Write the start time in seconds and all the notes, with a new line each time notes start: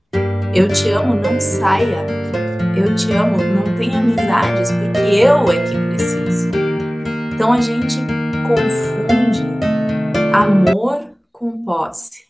0.13 G2 A#3 G4
0.42 G3
0.69 D3 F4 D5
0.99 G3
1.24 D3 D#4 C5
1.52 G3
1.79 D3 D4 A#4
2.08 A#3
2.34 A2 F4 C5
2.59 F3
2.86 A3
3.11 F3 F4 D5
3.38 A3 F4 C5
3.66 F3
3.93 A3
4.18 C4 A4 F5
4.42 A#2 F4 D5
4.69 F3
4.95 A#3 G4 D#5
5.22 F3
5.47 A#3 F4 C5
5.74 F3
5.99 A#3 D4 A#4
6.26 F3
6.53 D#3 A#3 G4
6.80 D#3
7.05 A#3
7.31 D#3
7.58 A#3
7.82 D#3
8.09 A#3
8.33 D#3
8.57 C3 C4 A4
8.83 D#3
9.09 A3 A4 F5
9.35 D#3
9.62 A3 A4 D#5
9.89 D#3
10.14 A3 F4 D5
10.41 D#3
10.67 C#3 G4 E5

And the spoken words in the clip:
Eu te amo, não saia. Eu te amo, não tenha amizades, porque eu é que preciso. Então a gente confunde amor com posse,